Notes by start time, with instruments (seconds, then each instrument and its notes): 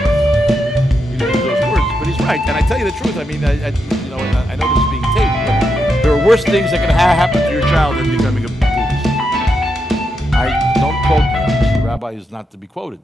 Already playing: lead electric guitar D5
0.05 upright bass D2, kick, ride
0.32 upright bass A2, ride
0.47 upright bass B2, snare, ride
0.75 upright bass C3, ride
0.91 upright bass B2, kick, ride
1.18 upright bass A2, ride
1.22 lead electric guitar C5
1.32 upright bass F#2, snare, ride
1.49 lead electric guitar D5
1.59 upright bass B1, lead electric guitar A5, ride
1.76 upright bass A1, lead electric guitar C6, kick, ride
1.91 lead electric guitar A5
2.02 upright bass C#2, ride
2.16 upright bass E2, snare, ride
2.45 upright bass E2, tonewheel organ G3 A3 B3 C#4 E4, snare, ride
2.61 upright bass E2, kick, ride
2.89 ride
3.02 upright bass E2, snare, ride
3.31 upright bass D2, ride
3.46 upright bass A1, kick, ride
3.74 upright bass E2, ride
3.88 upright bass F#2, snare, ride
4.16 upright bass G2, tonewheel organ G3 A3 B3 C#4 E4, ride
4.32 upright bass F#2, kick, ride
4.59 upright bass E2, lead electric guitar C6, ride
4.75 upright bass C#2, kick, snare, ride
5.03 upright bass A1, lead electric guitar C6, ride
5.18 upright bass E1, tonewheel organ F#3 G#3 B3 D4 E4, lead electric guitar G5, kick, ride
5.35 lead electric guitar E5
5.46 upright bass G#1, lead electric guitar G5, ride
5.60 upright bass B1, lead electric guitar E5, snare, ride
5.76 lead electric guitar D5
5.88 upright bass B1, lead electric guitar C5, snare, ride
6.03 upright bass B1, lead electric guitar E5, kick, ride
6.32 ride
6.46 upright bass B1, lead electric guitar E5, snare, ride
6.74 upright bass A1, tonewheel organ F#3 G#3 B3 D4 E4, ride
6.89 upright bass E1, kick, ride
7.17 upright bass B1, ride
7.32 upright bass C#2, lead electric guitar D5, snare, ride
7.47 lead electric guitar C5
7.60 upright bass D2, tonewheel organ F#3 G#3 B3 D4 E4, lead electric guitar D5, ride
7.76 upright bass C#2, lead electric guitar G4, kick, ride
7.91 lead electric guitar E4
8.04 upright bass B1, ride
8.18 upright bass G#1, snare, ride
8.46 upright bass E1, ride
8.61 upright bass A1, lead electric guitar F#5, kick, ride
8.77 lead electric guitar A5
8.89 upright bass C#2, ride
9.04 upright bass E2, snare, ride
9.20 lead electric guitar B5
9.32 upright bass E2, tonewheel organ G3 A3 B3 C#4 E4, lead electric guitar A5, snare, ride
9.47 upright bass E2, lead electric guitar F#5, kick, ride
9.63 lead electric guitar A5
9.75 ride
9.90 upright bass E2, snare, ride
10.18 upright bass D2, ride
10.32 upright bass E1, lead electric guitar F#5, kick, ride
10.47 lead electric guitar G5
10.61 upright bass B1, ride
10.75 upright bass C#2, snare, ride
10.91 lead electric guitar B5
11.03 upright bass D2, tonewheel organ F#3 G#3 B3 D4 E4, lead electric guitar G5, ride
11.18 upright bass C#2, lead electric guitar F#5, kick, high tom
11.35 lead electric guitar E5
11.47 upright bass B1, snare
11.61 upright bass G#1, kick, snare
11.75 floor tom
11.90 upright bass B1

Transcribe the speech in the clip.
he didn't use those words, but he's right. And I tell you the truth. I mean, I, I you know, I know this is being taped, but there are worse things that can ha- happen to your child than becoming a Buddhist. I don't quote me on this. The rabbi is not to be quoted.